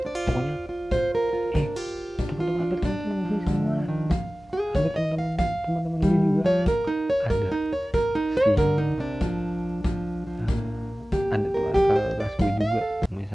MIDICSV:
0, 0, Header, 1, 3, 480
1, 0, Start_track
1, 0, Key_signature, -2, "major"
1, 0, Tempo, 637620
1, 1169, Time_signature, 4, 2, 24, 8
1, 9829, End_track
2, 0, Start_track
2, 0, Title_t, "Steel-string acoustic guitar"
2, 0, Program_c, 0, 25
2, 0, Note_on_c, 0, 46, 72
2, 37, Note_on_c, 0, 62, 43
2, 48, Note_on_c, 0, 74, 92
2, 113, Note_off_c, 0, 62, 0
2, 113, Note_on_c, 0, 65, 40
2, 171, Note_off_c, 0, 46, 0
2, 200, Note_on_c, 0, 46, 77
2, 510, Note_off_c, 0, 65, 0
2, 519, Note_on_c, 0, 65, 50
2, 651, Note_off_c, 0, 46, 0
2, 685, Note_on_c, 0, 46, 75
2, 687, Note_off_c, 0, 74, 0
2, 690, Note_on_c, 0, 72, 87
2, 850, Note_off_c, 0, 72, 0
2, 864, Note_on_c, 0, 70, 86
2, 998, Note_off_c, 0, 65, 0
2, 1001, Note_on_c, 0, 65, 49
2, 1134, Note_off_c, 0, 46, 0
2, 1156, Note_on_c, 0, 46, 73
2, 1157, Note_off_c, 0, 65, 0
2, 1160, Note_on_c, 0, 62, 46
2, 1326, Note_off_c, 0, 62, 0
2, 1326, Note_on_c, 0, 65, 44
2, 1333, Note_off_c, 0, 70, 0
2, 1333, Note_on_c, 0, 67, 84
2, 1610, Note_off_c, 0, 46, 0
2, 1646, Note_on_c, 0, 46, 68
2, 1655, Note_on_c, 0, 62, 44
2, 1799, Note_off_c, 0, 65, 0
2, 1808, Note_on_c, 0, 65, 90
2, 1811, Note_off_c, 0, 67, 0
2, 1948, Note_off_c, 0, 62, 0
2, 1957, Note_on_c, 0, 62, 41
2, 2094, Note_off_c, 0, 46, 0
2, 2124, Note_on_c, 0, 46, 81
2, 2129, Note_off_c, 0, 65, 0
2, 2138, Note_off_c, 0, 62, 0
2, 2148, Note_on_c, 0, 62, 107
2, 2446, Note_on_c, 0, 53, 47
2, 2574, Note_off_c, 0, 46, 0
2, 2608, Note_on_c, 0, 50, 66
2, 2920, Note_off_c, 0, 50, 0
2, 2923, Note_on_c, 0, 51, 66
2, 3075, Note_off_c, 0, 53, 0
2, 3084, Note_on_c, 0, 53, 72
2, 3089, Note_off_c, 0, 51, 0
2, 3092, Note_on_c, 0, 77, 50
2, 3098, Note_off_c, 0, 62, 0
2, 3410, Note_on_c, 0, 68, 93
2, 3533, Note_off_c, 0, 53, 0
2, 3569, Note_off_c, 0, 68, 0
2, 3573, Note_on_c, 0, 53, 64
2, 3579, Note_on_c, 0, 73, 88
2, 3731, Note_off_c, 0, 77, 0
2, 3734, Note_off_c, 0, 73, 0
2, 3734, Note_on_c, 0, 75, 83
2, 3892, Note_off_c, 0, 75, 0
2, 3903, Note_on_c, 0, 77, 83
2, 4018, Note_off_c, 0, 53, 0
2, 4045, Note_off_c, 0, 77, 0
2, 4053, Note_on_c, 0, 53, 77
2, 4055, Note_on_c, 0, 77, 105
2, 4365, Note_off_c, 0, 77, 0
2, 4498, Note_off_c, 0, 53, 0
2, 4536, Note_on_c, 0, 55, 66
2, 4846, Note_off_c, 0, 55, 0
2, 4852, Note_on_c, 0, 53, 69
2, 4861, Note_on_c, 0, 73, 101
2, 5013, Note_off_c, 0, 53, 0
2, 5015, Note_off_c, 0, 73, 0
2, 5018, Note_on_c, 0, 51, 74
2, 5029, Note_on_c, 0, 70, 93
2, 5175, Note_on_c, 0, 63, 91
2, 5179, Note_off_c, 0, 70, 0
2, 5332, Note_off_c, 0, 63, 0
2, 5342, Note_on_c, 0, 73, 87
2, 5460, Note_off_c, 0, 51, 0
2, 5492, Note_off_c, 0, 73, 0
2, 5495, Note_on_c, 0, 70, 75
2, 5498, Note_on_c, 0, 51, 70
2, 5651, Note_off_c, 0, 70, 0
2, 5658, Note_on_c, 0, 63, 91
2, 5813, Note_off_c, 0, 63, 0
2, 5816, Note_on_c, 0, 73, 85
2, 5940, Note_off_c, 0, 51, 0
2, 5972, Note_off_c, 0, 73, 0
2, 5977, Note_on_c, 0, 51, 73
2, 5978, Note_on_c, 0, 70, 95
2, 6133, Note_off_c, 0, 70, 0
2, 6137, Note_on_c, 0, 63, 90
2, 6292, Note_off_c, 0, 63, 0
2, 6301, Note_on_c, 0, 73, 110
2, 6419, Note_off_c, 0, 51, 0
2, 6450, Note_on_c, 0, 50, 69
2, 6454, Note_off_c, 0, 73, 0
2, 6460, Note_on_c, 0, 70, 90
2, 6610, Note_on_c, 0, 63, 98
2, 6614, Note_off_c, 0, 70, 0
2, 6756, Note_off_c, 0, 50, 0
2, 6759, Note_on_c, 0, 48, 67
2, 6769, Note_off_c, 0, 63, 0
2, 6777, Note_on_c, 0, 62, 93
2, 6926, Note_off_c, 0, 48, 0
2, 6929, Note_on_c, 0, 46, 77
2, 6932, Note_on_c, 0, 53, 53
2, 7375, Note_off_c, 0, 46, 0
2, 7401, Note_off_c, 0, 53, 0
2, 7406, Note_on_c, 0, 46, 77
2, 7410, Note_on_c, 0, 53, 50
2, 7722, Note_off_c, 0, 53, 0
2, 7730, Note_on_c, 0, 53, 46
2, 7853, Note_off_c, 0, 46, 0
2, 7886, Note_on_c, 0, 51, 84
2, 7889, Note_off_c, 0, 53, 0
2, 7893, Note_on_c, 0, 58, 54
2, 8212, Note_off_c, 0, 62, 0
2, 8333, Note_off_c, 0, 51, 0
2, 8372, Note_on_c, 0, 51, 80
2, 8377, Note_on_c, 0, 67, 56
2, 8690, Note_on_c, 0, 70, 56
2, 8816, Note_off_c, 0, 51, 0
2, 8829, Note_off_c, 0, 58, 0
2, 8831, Note_off_c, 0, 70, 0
2, 8832, Note_off_c, 0, 67, 0
2, 8840, Note_on_c, 0, 67, 99
2, 8853, Note_on_c, 0, 53, 80
2, 9001, Note_on_c, 0, 72, 90
2, 9003, Note_off_c, 0, 67, 0
2, 9164, Note_off_c, 0, 72, 0
2, 9186, Note_on_c, 0, 74, 93
2, 9297, Note_off_c, 0, 53, 0
2, 9326, Note_on_c, 0, 53, 76
2, 9336, Note_off_c, 0, 74, 0
2, 9348, Note_on_c, 0, 77, 84
2, 9480, Note_off_c, 0, 77, 0
2, 9489, Note_on_c, 0, 77, 109
2, 9645, Note_on_c, 0, 69, 48
2, 9773, Note_off_c, 0, 53, 0
2, 9801, Note_on_c, 0, 53, 86
2, 9829, Note_off_c, 0, 53, 0
2, 9829, Note_off_c, 0, 69, 0
2, 9829, Note_off_c, 0, 77, 0
2, 9829, End_track
3, 0, Start_track
3, 0, Title_t, "Drums"
3, 206, Note_on_c, 9, 36, 65
3, 282, Note_off_c, 9, 36, 0
3, 688, Note_on_c, 9, 36, 69
3, 763, Note_off_c, 9, 36, 0
3, 1167, Note_on_c, 9, 36, 71
3, 1242, Note_off_c, 9, 36, 0
3, 1646, Note_on_c, 9, 36, 67
3, 1722, Note_off_c, 9, 36, 0
3, 2127, Note_on_c, 9, 36, 68
3, 2202, Note_off_c, 9, 36, 0
3, 2609, Note_on_c, 9, 36, 67
3, 2684, Note_off_c, 9, 36, 0
3, 3092, Note_on_c, 9, 36, 72
3, 3168, Note_off_c, 9, 36, 0
3, 3574, Note_on_c, 9, 36, 61
3, 3649, Note_off_c, 9, 36, 0
3, 4054, Note_on_c, 9, 36, 72
3, 4130, Note_off_c, 9, 36, 0
3, 4534, Note_on_c, 9, 36, 70
3, 4610, Note_off_c, 9, 36, 0
3, 5016, Note_on_c, 9, 36, 74
3, 5091, Note_off_c, 9, 36, 0
3, 5496, Note_on_c, 9, 36, 65
3, 5572, Note_off_c, 9, 36, 0
3, 5975, Note_on_c, 9, 36, 68
3, 6050, Note_off_c, 9, 36, 0
3, 6454, Note_on_c, 9, 36, 76
3, 6529, Note_off_c, 9, 36, 0
3, 6933, Note_on_c, 9, 36, 70
3, 7008, Note_off_c, 9, 36, 0
3, 7410, Note_on_c, 9, 36, 70
3, 7486, Note_off_c, 9, 36, 0
3, 7892, Note_on_c, 9, 36, 73
3, 7967, Note_off_c, 9, 36, 0
3, 8372, Note_on_c, 9, 36, 70
3, 8447, Note_off_c, 9, 36, 0
3, 8851, Note_on_c, 9, 36, 65
3, 8926, Note_off_c, 9, 36, 0
3, 9331, Note_on_c, 9, 36, 73
3, 9406, Note_off_c, 9, 36, 0
3, 9829, End_track
0, 0, End_of_file